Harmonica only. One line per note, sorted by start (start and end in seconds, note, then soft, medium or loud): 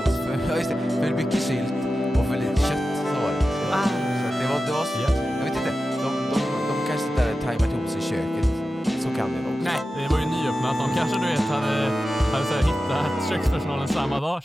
0.00 0.88 E5 medium
2.63 2.71 D5 medium
2.63 2.70 E5 medium
2.63 3.01 G5 loud
3.04 3.11 A4 soft
3.04 3.13 C5 soft
3.04 3.46 E5 medium
3.45 3.90 D5 medium
3.88 4.32 G5 medium
4.31 4.68 E5 medium
4.71 5.14 D5 medium
5.13 5.51 G5 medium
5.55 5.62 A4 medium
5.55 5.63 C5 medium
5.55 5.93 E5 medium
5.97 6.35 D5 medium
6.39 7.18 C5 medium
9.74 9.81 C5 medium
9.74 9.81 E5 medium
9.74 11.63 A5 loud
11.62 12.07 D#5 medium
12.05 12.63 D5 medium
12.67 13.46 B4 medium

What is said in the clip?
och för, ja, just det, för mycket sylt och för lite kött, så var det. Så, var det. Ah. så att det var, det var, Ja. jag vet inte, de, de, de kanske inte hade tajmat ihop sig i köket, så kan det vara också. Nej, det var ju nyöppnat. De kanske du vet hade, hade så här hittat kökspersonalen samma dag.